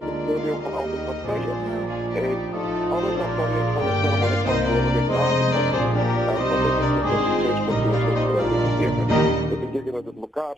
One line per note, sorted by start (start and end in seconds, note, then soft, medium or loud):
0.00 0.61 D2 soft
0.00 0.61 D3 soft
0.00 0.59 G#3 soft
0.00 0.59 A#3 soft
0.00 1.07 A#3 soft
0.00 0.39 D4 medium
0.00 0.59 F4 medium
0.00 0.59 G#4 soft
0.00 0.37 A#4 medium
0.00 0.59 A#4 soft
0.00 0.38 D5 medium
0.38 0.61 F4 medium
0.38 0.59 D5 medium
0.38 0.44 F5 medium
0.38 0.61 F5 medium
0.60 1.25 D#2 medium
0.60 1.25 D#3 medium
0.60 1.26 G3 soft
0.60 1.07 G3 medium
0.60 1.24 A#3 medium
0.60 1.24 D#4 medium
0.60 0.81 G4 medium
0.60 1.25 G4 medium
0.60 1.26 A#4 medium
0.60 1.24 A#4 soft
0.60 1.25 D#5 medium
0.60 1.24 D#5 medium
0.82 1.05 G#4 medium
1.03 1.26 G4 medium
1.23 2.50 A#1 medium
1.23 2.50 A#2 medium
1.23 1.85 A#2 medium
1.23 3.76 F3 medium
1.23 2.52 F3 medium
1.23 2.50 A#3 medium
1.23 1.67 C4 medium
1.23 2.53 D4 medium
1.23 2.50 D4 medium
1.23 3.18 F4 medium
1.23 1.68 G#4 medium
1.23 1.65 C5 medium
1.23 1.67 C5 medium
1.23 2.50 D5 medium
1.66 1.89 A#3 medium
1.66 1.88 G4 medium
1.66 1.72 A#4 medium
1.66 1.89 A#4 medium
1.88 2.10 G#3 medium
1.88 1.98 F4 medium
1.88 1.94 G#4 medium
1.88 2.10 G#4 medium
2.09 2.52 G3 medium
2.09 2.51 D#4 medium
2.09 2.54 G4 medium
2.09 2.52 G4 medium
2.52 3.15 A1 medium
2.52 3.15 A2 medium
2.52 3.15 F3 medium
2.52 2.94 A3 medium
2.52 3.15 D#4 medium
2.52 2.94 F4 medium
2.52 2.94 A4 medium
2.52 3.15 D#5 medium
2.94 3.16 C4 medium
2.94 3.18 A4 medium
2.94 3.16 C5 medium
2.94 3.15 C5 medium
3.16 3.80 A#1 medium
3.16 3.80 A#2 medium
3.16 3.79 F3 medium
3.16 3.80 A#3 medium
3.16 3.79 D4 medium
3.16 3.80 D4 medium
3.16 3.82 F4 medium
3.16 3.37 G4 medium
3.16 3.51 A#4 medium
3.16 3.80 A#4 medium
3.16 3.79 D5 medium
3.38 3.62 F4 medium
3.60 3.83 G#4 medium
3.79 4.36 G1 medium
3.79 4.36 G2 medium
3.79 4.43 A#3 medium
3.79 3.88 A#3 medium
3.79 4.41 A#3 medium
3.79 3.88 D4 medium
3.79 4.40 D4 medium
3.79 4.22 G4 loud
3.79 4.46 A#4 medium
3.79 4.42 D5 medium
3.79 4.22 D5 medium
3.79 4.22 G5 medium
3.79 4.22 G5 loud
4.02 4.10 A#3 medium
4.02 4.10 D4 medium
4.22 4.31 A#3 medium
4.22 4.31 D4 medium
4.22 4.44 F4 loud
4.22 4.32 D5 medium
4.22 4.43 F5 loud
4.22 4.44 F5 loud
4.44 5.01 C2 medium
4.44 5.01 C3 medium
4.44 4.52 A#3 medium
4.44 4.85 A#3 medium
4.44 5.08 A#3 medium
4.44 4.52 C4 medium
4.44 5.09 C4 medium
4.44 4.66 D#4 medium
4.44 4.85 C5 medium
4.44 4.67 C5 loud
4.44 4.86 C5 medium
4.44 4.67 D#5 medium
4.44 4.66 D#5 loud
4.65 4.73 A#3 medium
4.65 4.73 C4 medium
4.65 5.09 D4 medium
4.65 5.08 A#4 medium
4.65 5.09 D5 loud
4.65 5.08 D5 loud
4.88 4.96 A#3 medium
4.88 4.96 C4 medium
5.08 5.66 F1 medium
5.08 5.66 F2 medium
5.08 5.16 G#3 medium
5.08 5.75 G#3 medium
5.08 5.74 G#3 medium
5.08 5.16 C4 medium
5.08 5.72 C4 medium
5.08 5.51 D#4 loud
5.08 5.69 G#4 medium
5.08 5.53 C5 medium
5.08 5.75 C5 medium
5.08 5.51 D#5 loud
5.30 5.38 G#3 medium
5.30 5.38 C4 medium
5.51 5.59 G#3 medium
5.51 5.59 C4 medium
5.51 5.73 D4 loud
5.51 5.75 A#4 medium
5.51 5.72 D5 loud
5.51 5.74 D5 loud
5.73 6.31 A#1 medium
5.73 6.31 A#2 medium
5.73 6.38 F3 medium
5.73 6.39 F3 medium
5.73 5.81 A#3 medium
5.73 5.82 C4 loud
5.73 5.81 D4 medium
5.73 6.39 D4 medium
5.73 7.05 G4 loud
5.73 5.94 G#4 loud
5.73 5.94 C5 medium
5.73 5.82 C5 loud
5.73 6.37 D5 medium
5.94 6.02 A#3 medium
5.94 6.37 A#3 medium
5.94 6.03 D4 medium
5.94 6.38 G4 medium
5.94 6.40 A#4 loud
5.94 6.38 A#4 loud
6.16 6.24 A#3 medium
6.16 6.24 D4 medium
6.38 6.96 C2 loud
6.38 6.96 C3 medium
6.38 6.46 G3 medium
6.38 7.05 G3 medium
6.38 7.03 G3 medium
6.38 6.81 D#4 loud
6.38 6.46 D#4 medium
6.38 7.02 D#4 medium
6.38 6.81 C5 loud
6.38 7.02 D#5 medium
6.38 6.84 D#5 loud
6.38 6.82 D#5 loud
6.60 6.68 G3 medium
6.60 6.68 D#4 medium
6.81 6.89 G3 medium
6.81 7.03 D4 medium
6.81 6.89 D#4 medium
6.81 7.03 A#4 medium
6.81 6.90 D5 loud
6.81 7.05 D5 loud
7.03 7.62 G#1 medium
7.03 7.62 G#2 medium
7.03 7.11 G#3 medium
7.03 7.69 G#3 medium
7.03 7.70 G#3 medium
7.03 7.68 C4 loud
7.03 7.11 D#4 medium
7.03 7.68 D#4 medium
7.03 7.45 G#4 loud
7.03 7.26 G#4 loud
7.03 7.46 C5 medium
7.03 7.69 C5 loud
7.03 7.68 D#5 medium
7.25 7.33 G#3 medium
7.25 7.33 D#4 medium
7.25 7.48 F4 medium
7.47 7.55 G#3 medium
7.47 7.68 D#4 medium
7.47 7.55 D#4 medium
7.68 8.31 A#1 loud
7.68 8.30 A#2 medium
7.68 8.35 A#2 loud
7.68 8.38 G3 medium
7.68 7.78 G3 medium
7.68 8.40 G3 medium
7.68 7.92 D#4 medium
7.68 8.37 D#4 medium
7.68 7.78 D#4 medium
7.68 8.40 G4 medium
7.68 7.91 A#4 medium
7.68 7.91 D#5 loud
7.68 7.78 D#5 loud
7.68 8.41 D#5 medium
7.92 8.00 G3 medium
7.92 8.01 D#4 medium
7.92 8.15 F4 medium
7.92 8.15 D5 medium
7.92 8.15 F5 medium
7.92 8.01 F5 medium
8.15 8.23 G3 medium
8.15 8.23 D#4 medium
8.15 8.40 C5 medium
8.15 8.21 D#5 medium
8.15 8.24 D#5 loud
8.38 9.02 A#1 medium
8.38 9.02 A#2 medium
8.38 8.46 A#2 soft
8.38 8.46 G#3 medium
8.38 8.86 G#3 medium
8.38 9.09 D4 medium
8.38 8.74 F4 medium
8.38 8.46 F4 medium
8.38 8.86 F4 medium
8.38 9.09 A#4 medium
8.38 9.08 D5 loud
8.38 9.08 D5 medium
8.38 8.87 F5 medium
8.47 8.54 A#2 soft
8.55 8.62 A#2 soft
8.62 8.71 A#2 medium
8.62 8.70 G#3 medium
8.62 8.70 F4 medium
8.73 8.80 A#2 medium
8.81 8.87 A#2 medium
8.86 8.96 A#2 medium
8.86 8.94 G#3 medium
8.86 8.94 F4 medium
8.97 9.04 A#2 loud
9.09 9.36 D#2 loud
9.09 9.36 D#3 loud
9.09 9.32 D#3 loud
9.09 9.29 G3 medium
9.09 9.36 A#3 medium
9.09 9.29 A#3 medium
9.09 9.36 D#4 medium
9.09 9.29 G4 loud
9.09 9.36 G4 medium
9.09 9.29 A#4 medium
9.09 9.29 D#5 medium
9.09 9.36 D#5 medium
9.09 9.36 D#5 loud
9.09 9.30 A#5 medium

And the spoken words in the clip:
is voordeel van albei partye. Ja. En albei partye het veronderstel om hulle verantwoordelikheid na te kom. Uh, want dit is wat 'n suksesvolle besigheidsverhouding beteken. Dit beteken dat ons mekaar